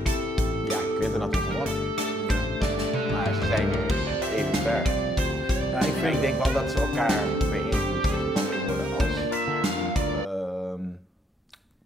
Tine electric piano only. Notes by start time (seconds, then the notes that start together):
Already playing: C4 E4 G4 A4
0.05 C4 E4 G4 A4
0.37 C4 E4 G4 A4
0.70 C4 E4 G4 A4
1.02 A3 D4 G4 A4
1.65 A3 D4 G4 A4
1.97 A3 D4 G4 A4
2.29 A3 D4 G4 A4
2.61 A3 D4 G4 A4
2.93 A3 D4 G4 A4
3.25 A3 D4 G4 A4
3.57 A3 D4 G4 A4
3.90 C4 F4 G4 C5
4.21 C4 F4 G4 C5
4.53 C4 F4 G4 C5
4.85 C4 F4 G4 C5
5.17 C4 F4 G4 C5
5.49 C4 F4 G4 C5
5.81 C4 F4 G4 C5
6.12 C4 D4 G4 C5
6.76 C4 D4 G4 C5
7.08 C4 D4 G4 C5
7.40 C4 D4 G4 C5
7.72 C4 D4 G4 C5
8.04 C4 D4 G4 C5
8.36 C4 D4 G4 C5
8.67 C4 D4 G4 C5
8.99 A#3 D4 F4 A#4
9.31 A#3 D4 F4 A#4
9.63 A#3 D4 F4 A#4
9.95 A#3 D4 F4 A#4